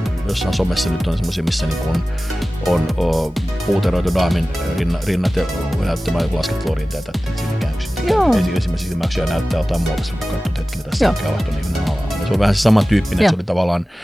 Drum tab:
HH |xxoxxxoxxxoxxxox|xxo-xxoxxxoxxxox|xxoxxxoxxxoxxxox|xxoxxxoxxxoxxxox|
SD |----o-------o---|----o-------o---|----o----o--o---|----o-------o---|
BD |o---o---o---o---|o---o---o---o---|o---o---o---o---|o---o---o---o---|

HH |xxoxxxoxxxoxxxox|xxoxxxoxxxoxxxox|xxoxxxoxxxoxxxox|
SD |----o-------o---|----o-------o---|-o--o-------o---|
BD |o---o---o---o---|o---o---o---o---|o---o---o---o---|